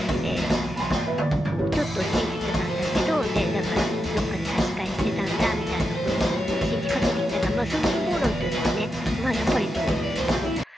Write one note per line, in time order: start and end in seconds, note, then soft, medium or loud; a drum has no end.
0.00 0.21 E6 loud
0.08 0.30 E1 loud
0.08 0.47 E2 medium
0.08 0.47 B2 loud
0.08 0.71 F#3 medium
0.08 0.71 G#3 medium
0.08 0.71 B3 medium
0.08 0.72 D4 medium
0.08 kick medium
0.08 snare soft
0.08 ride medium
0.36 0.46 C#2 medium
0.36 snare soft
0.36 ride medium
0.49 0.70 B1 medium
0.49 0.74 E2 medium
0.49 0.74 B2 medium
0.49 kick medium
0.49 snare loud
0.49 ride medium
0.76 0.87 B1 loud
0.76 0.88 E2 medium
0.76 0.89 B2 medium
0.76 0.91 G#5 medium
0.76 0.79 B5 medium
0.76 snare soft
0.76 ride medium
0.80 0.92 C6 loud
0.89 1.21 G#1 medium
0.89 1.28 E2 medium
0.89 1.28 B2 medium
0.89 kick medium
0.89 snare medium
0.94 1.05 D5 medium
0.94 1.06 G5 medium
1.06 1.18 B4 medium
1.06 1.19 E5 loud
1.18 1.72 D5 loud
1.18 high tom medium
1.31 1.52 E1 loud
1.31 1.56 E2 medium
1.31 1.56 C#3 loud
1.31 kick medium
1.31 mid tom medium
1.45 mid tom loud
1.58 1.69 G#1 loud
1.58 1.70 E2 medium
1.58 1.71 A2 medium
1.58 1.71 C#3 medium
1.58 1.71 E3 medium
1.58 1.71 G3 medium
1.58 1.71 B3 medium
1.58 1.71 C#4 medium
1.72 1.93 A1 loud
1.72 2.10 A2 medium
1.72 2.11 E3 medium
1.72 kick medium
1.72 snare soft
1.72 crash loud
2.00 2.10 A1 medium
2.00 2.53 A4 medium
2.00 snare soft
2.00 ride medium
2.13 2.34 D2 medium
2.13 2.38 A2 medium
2.13 2.38 E3 medium
2.13 kick medium
2.13 snare loud
2.13 ride medium
2.40 2.51 D2 medium
2.40 2.53 A2 medium
2.40 2.53 E3 medium
2.40 snare soft
2.40 ride medium
2.54 2.75 F#2 medium
2.54 2.92 A2 medium
2.54 2.93 E3 medium
2.54 2.68 A4 medium
2.54 kick medium
2.54 snare soft
2.54 ride medium
2.70 2.95 C5 medium
2.81 2.91 F#2 loud
2.81 snare soft
2.81 ride medium
2.95 3.19 A2 medium
2.95 3.16 A2 medium
2.95 3.20 F#3 loud
2.95 3.11 C5 medium
2.95 kick medium
2.95 snare loud
2.95 ride medium
3.11 4.29 A4 loud
3.23 3.34 A2 medium
3.23 3.33 A2 medium
3.23 3.35 F#3 medium
3.23 snare soft
3.23 ride medium
3.35 3.56 F#2 medium
3.35 3.74 A2 medium
3.35 3.74 E3 medium
3.35 3.60 G3 medium
3.35 3.60 A3 medium
3.35 3.60 B3 medium
3.35 3.60 C#4 medium
3.35 3.60 E4 medium
3.35 kick medium
3.35 snare soft
3.35 ride medium
3.63 3.73 F#2 medium
3.63 snare soft
3.63 ride medium
3.76 3.97 E2 medium
3.76 4.01 A2 medium
3.76 4.01 E3 medium
3.76 4.00 G3 medium
3.76 4.01 A3 medium
3.76 4.01 B3 medium
3.76 4.01 C#4 medium
3.76 4.01 E4 medium
3.76 kick medium
3.76 snare loud
3.76 ride medium
4.03 4.14 E2 medium
4.03 4.16 A2 medium
4.03 4.16 E3 medium
4.03 snare soft
4.03 ride medium
4.17 4.48 C#2 medium
4.17 4.55 A2 medium
4.17 4.56 E3 medium
4.17 kick medium
4.17 snare soft
4.17 ride medium
4.45 snare soft
4.45 ride medium
4.58 4.79 A1 medium
4.58 4.82 A2 medium
4.58 4.83 F#3 loud
4.58 kick medium
4.58 snare loud
4.58 ride medium
4.85 4.96 A1 medium
4.85 4.97 A2 medium
4.85 4.98 F#3 medium
4.85 snare soft
4.85 ride medium
4.98 5.19 A1 medium
4.98 5.37 A2 medium
4.98 5.37 E3 medium
4.98 5.23 G3 medium
4.98 5.23 A3 medium
4.98 5.23 B3 medium
4.98 5.24 C#4 medium
4.98 5.24 E4 medium
4.98 kick medium
4.98 snare soft
4.98 ride medium
5.26 5.36 A1 medium
5.26 5.80 A4 loud
5.26 snare soft
5.26 ride medium
5.39 5.60 D2 medium
5.39 5.64 A2 medium
5.39 5.64 E3 loud
5.39 kick medium
5.39 snare loud
5.39 ride medium
5.66 5.77 D2 medium
5.66 5.79 A2 medium
5.66 5.79 E3 medium
5.66 snare soft
5.66 ride medium
5.80 6.01 F#2 medium
5.80 6.19 A2 medium
5.80 6.19 E3 medium
5.80 5.95 A4 medium
5.80 kick medium
5.80 snare soft
5.80 ride medium
5.96 6.22 C5 medium
6.06 6.17 F#2 loud
6.06 6.45 G3 medium
6.06 6.45 A3 medium
6.06 6.45 B3 medium
6.06 6.45 C#4 medium
6.06 6.45 E4 medium
6.06 snare soft
6.06 ride medium
6.20 6.45 A2 medium
6.20 6.41 A2 medium
6.20 6.46 F#3 medium
6.20 6.35 C5 medium
6.20 kick medium
6.20 snare loud
6.20 ride medium
6.36 7.54 C#5 loud
6.47 6.58 A2 medium
6.47 6.60 A2 medium
6.47 6.61 F#3 medium
6.47 7.00 G3 medium
6.47 7.00 A3 medium
6.47 7.00 B3 medium
6.47 7.00 C#4 medium
6.47 7.00 E4 medium
6.47 snare soft
6.47 ride medium
6.61 6.82 F#2 medium
6.61 7.00 A2 medium
6.61 7.00 E3 medium
6.61 kick medium
6.61 snare soft
6.61 ride medium
6.88 6.99 F#2 medium
6.88 snare soft
6.88 ride medium
7.01 7.23 E2 medium
7.01 7.27 A2 medium
7.01 7.27 E3 loud
7.01 7.65 G3 medium
7.01 7.65 A3 medium
7.01 7.65 B3 medium
7.01 7.65 C#4 medium
7.01 7.65 E4 medium
7.01 kick medium
7.01 snare loud
7.01 ride medium
7.29 7.40 E2 medium
7.29 7.42 A2 medium
7.29 7.42 E3 medium
7.29 snare soft
7.29 ride medium
7.42 7.74 C#2 medium
7.42 7.81 A2 medium
7.42 7.82 E3 loud
7.42 kick medium
7.42 snare soft
7.42 ride medium
7.70 snare soft
7.70 ride medium
7.83 8.04 A1 medium
7.83 8.08 A2 medium
7.83 8.08 F#3 loud
7.83 8.09 G3 medium
7.83 8.09 A3 medium
7.83 8.09 B3 medium
7.83 8.09 C#4 medium
7.83 8.09 E4 medium
7.83 7.98 G4 medium
7.83 7.98 E5 medium
7.83 kick medium
7.83 snare loud
7.83 ride medium
7.99 8.11 G4 medium
7.99 8.13 E5 medium
8.10 8.22 A1 medium
8.10 8.23 A2 medium
8.10 8.23 F#3 medium
8.10 8.25 A4 medium
8.10 8.25 D5 medium
8.10 snare soft
8.10 ride medium
8.24 8.45 E1 loud
8.24 8.63 E2 medium
8.24 8.63 B2 medium
8.24 8.38 B4 medium
8.24 8.41 D5 medium
8.24 kick medium
8.24 snare soft
8.24 ride medium
8.41 8.79 B4 medium
8.51 8.63 E1 medium
8.51 snare soft
8.51 ride medium
8.64 8.86 A1 medium
8.64 8.90 E2 medium
8.64 8.90 B2 medium
8.64 kick medium
8.64 snare loud
8.64 ride medium
8.92 9.03 A1 medium
8.92 9.04 E2 medium
8.92 9.05 B2 medium
8.92 snare soft
8.92 ride medium
9.06 9.27 C#2 medium
9.06 9.44 E2 medium
9.06 9.44 B2 medium
9.06 kick medium
9.06 snare soft
9.06 ride medium
9.33 9.44 C#2 loud
9.33 snare soft
9.33 ride medium
9.46 9.71 E2 medium
9.46 9.68 E2 loud
9.46 9.72 C#3 loud
9.46 9.71 F#3 medium
9.46 9.71 G#3 medium
9.46 9.71 B3 medium
9.46 9.71 D4 medium
9.46 9.72 E4 medium
9.46 kick medium
9.46 snare loud
9.46 ride loud
9.74 9.86 E2 medium
9.74 9.85 E2 medium
9.74 9.87 C#3 medium
9.74 9.88 E5 medium
9.74 snare soft
9.74 ride medium
9.87 10.08 C#2 medium
9.87 10.25 E2 medium
9.87 10.26 B2 loud
9.87 10.50 F#3 medium
9.87 10.50 G#3 medium
9.87 10.50 B3 medium
9.87 10.50 D4 medium
9.87 10.50 E4 medium
9.87 10.02 D#5 loud
9.87 kick medium
9.87 snare soft
9.87 ride loud
10.03 10.17 D5 medium
10.15 10.25 C#2 medium
10.15 10.29 C5 medium
10.15 snare soft
10.15 ride medium
10.28 10.49 B1 medium
10.28 10.53 E2 medium
10.28 10.53 B2 medium
10.28 10.43 G4 medium
10.28 kick medium
10.28 snare loud
10.28 ride medium
10.43 10.56 E4 medium
10.55 10.63 B1 loud
10.55 10.63 E2 medium
10.55 10.63 B2 medium
10.55 10.63 D4 medium
10.55 snare soft
10.55 ride medium